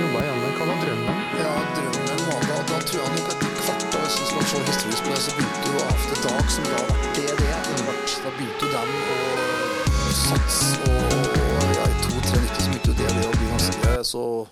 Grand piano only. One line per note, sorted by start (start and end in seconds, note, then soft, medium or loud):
0.00 0.30 F#3 medium
0.00 0.30 B3 medium
0.00 0.30 D#4 medium
0.00 0.30 E4 medium
0.00 0.30 G#4 medium
0.33 0.66 F#3 medium
0.33 0.67 B3 medium
0.33 0.67 E4 medium
0.33 0.67 G#4 medium
0.33 0.67 D#5 medium
0.69 0.81 F#3 medium
0.69 0.81 B3 medium
0.69 0.81 D#4 medium
0.69 0.81 E4 medium
0.69 0.81 G#4 loud
1.07 1.17 F#3 medium
1.07 1.17 B3 medium
1.07 1.17 D#4 medium
1.07 1.18 E4 medium
1.07 1.18 G#4 medium
1.32 1.54 F#3 medium
1.32 1.54 B3 medium
1.32 1.54 D#4 medium
1.32 1.54 E4 medium
1.32 1.54 G#4 medium
1.56 1.90 F#3 medium
1.56 1.91 B3 medium
1.56 1.91 E4 medium
1.56 1.91 B4 loud
1.56 1.91 D#5 medium
1.93 2.28 E3 medium
1.93 2.28 B3 medium
1.93 2.28 C#4 medium
1.93 2.28 G#4 medium
1.93 2.28 D#5 medium
2.31 2.65 E3 medium
2.31 2.65 B3 medium
2.31 2.65 C#4 medium
2.31 2.65 G#4 medium
2.31 2.65 D#5 medium
2.67 2.79 E3 medium
2.67 2.79 B3 medium
2.67 2.79 C#4 medium
2.67 2.79 D#4 medium
2.67 2.79 G#4 medium
3.05 3.16 E3 medium
3.05 3.16 B3 medium
3.05 3.16 C#4 medium
3.05 3.16 D#4 medium
3.05 3.16 G#4 loud
3.42 3.89 F#3 medium
3.42 3.89 A3 medium
3.42 3.89 C#4 medium
3.42 3.89 E4 medium
3.42 3.89 G#4 loud
3.91 4.26 F#3 medium
3.91 4.26 A3 medium
3.91 4.27 C#4 medium
3.91 4.27 E4 medium
3.91 4.27 G#5 medium
4.30 4.63 F#3 medium
4.30 4.63 A3 medium
4.30 4.64 C#4 medium
4.30 4.64 E4 medium
4.30 4.64 G#5 medium
4.66 4.78 F#3 medium
4.66 4.78 A3 medium
4.66 4.78 C#4 medium
4.66 4.78 E4 medium
4.66 4.78 G#4 loud
5.04 5.14 F#3 medium
5.04 5.14 A3 medium
5.04 5.15 C#4 medium
5.04 5.15 E4 medium
5.04 5.15 G#4 loud
5.41 5.87 F#3 loud
5.41 5.87 A3 medium
5.41 5.88 C#4 medium
5.41 5.88 E4 medium
5.41 5.88 G#5 loud
5.90 6.25 F#3 medium
5.90 6.25 A3 medium
5.90 6.25 B3 medium
5.90 6.25 C#4 medium
5.90 6.25 G#5 medium
6.28 6.61 F#3 medium
6.28 6.62 A3 medium
6.28 6.62 B3 medium
6.28 6.62 C#4 medium
6.28 6.62 G#5 medium
6.64 6.76 F#3 medium
6.64 6.76 A3 medium
6.64 6.76 B3 medium
6.64 6.76 C#4 medium
6.64 6.76 G#4 loud
7.02 7.12 F#3 medium
7.02 7.12 A3 medium
7.02 7.13 B3 medium
7.02 7.13 C#4 medium
7.02 7.13 G#4 loud
7.38 7.85 F#3 loud
7.38 7.85 A3 loud
7.38 7.86 B3 medium
7.38 7.86 C#4 medium
7.38 7.86 G#5 loud
9.86 10.21 E3 medium
9.86 10.21 B3 medium
9.86 10.21 C#4 medium
9.86 10.22 D#4 medium
9.86 10.22 G#4 medium
10.24 10.58 E3 medium
10.24 10.58 B3 medium
10.24 10.58 C#4 medium
10.24 10.59 G#4 medium
10.24 10.58 D#5 medium
10.61 10.72 E3 medium
10.61 10.72 B3 medium
10.61 10.73 C#4 medium
10.61 10.73 D#4 medium
10.61 10.73 G#4 loud
10.98 11.09 E3 loud
10.98 11.09 B3 medium
10.98 11.09 C#4 medium
10.98 11.09 D#4 medium
10.98 11.09 G#4 loud
11.35 11.82 F#3 loud
11.35 11.82 A3 medium
11.35 11.82 C#4 medium
11.35 11.82 E4 medium
11.35 11.83 G#4 loud
11.84 12.20 F#3 medium
11.84 12.20 A3 medium
11.84 12.20 C#4 medium
11.84 12.20 E4 medium
12.22 12.56 F#3 medium
12.22 12.57 A3 medium
12.22 12.57 C#4 medium
12.22 12.57 E4 medium
12.22 12.57 G#5 loud
12.59 12.71 F#3 loud
12.59 12.71 A3 medium
12.59 12.71 C#4 medium
12.59 12.71 E4 medium
12.59 12.71 G#4 loud
12.97 13.07 F#3 medium
12.97 13.08 A3 medium
12.97 13.08 C#4 medium
12.97 13.08 E4 medium
12.97 13.08 G#4 loud
13.34 13.80 F#3 loud
13.34 13.81 A3 loud
13.34 13.81 C#4 medium
13.34 13.81 E4 medium
13.34 13.81 G#5 loud
13.83 13.96 F#3 medium
13.83 13.96 A3 medium
13.83 13.96 B3 medium
13.83 13.96 C#4 medium
13.83 13.96 G#4 medium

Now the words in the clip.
Jobba igjen. Hva var drømmen? Ja, drømmen var, da, da tror jeg nok etter hvert, da, hvis en skal se historisk på det, så begynte jo After Dark, som da ble DD etter mm. hvert, da begynte jo dem å satse. Og ja, i 92 så begynte jo DD å bli ganske så